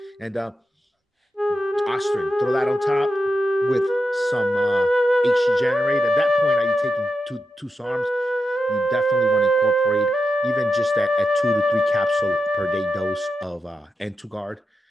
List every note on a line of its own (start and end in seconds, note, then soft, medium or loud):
0.00 0.13 G4 medium
1.37 1.57 G#4 medium
1.56 1.72 G4 medium
1.73 1.90 G#4 medium
1.89 2.05 G4 medium
2.04 2.18 G#4 medium
2.17 2.33 G4 medium
2.32 2.47 G#4 medium
2.45 2.62 G4 medium
2.60 2.78 G#4 medium
2.78 3.12 G#4 medium
3.11 3.88 G4 medium
3.89 5.76 B4 medium
5.75 7.47 D5 medium
7.82 8.59 B4 medium
8.57 10.15 C5 medium
10.13 13.43 D5 medium